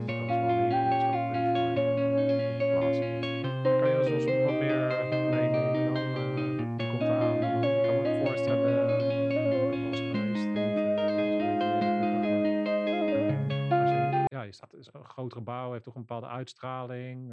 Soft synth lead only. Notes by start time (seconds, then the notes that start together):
0.30 F5
0.72 G5
1.14 F5
1.35 F5
1.77 C#5
2.61 C#5
3.65 C5
4.07 A#4
4.29 C5
4.49 D#5
5.11 D#5
7.01 D#5
7.43 F5
7.63 C#5
8.05 D#5
8.26 C#5
9.36 D#5
9.45 C#5
9.54 C5
9.64 C#5
10.56 D#5
11.41 F5
12.25 D#5
12.67 D#5
12.92 F5
13.01 D#5
13.12 C#5
13.21 D#5
13.71 F5
14.13 G5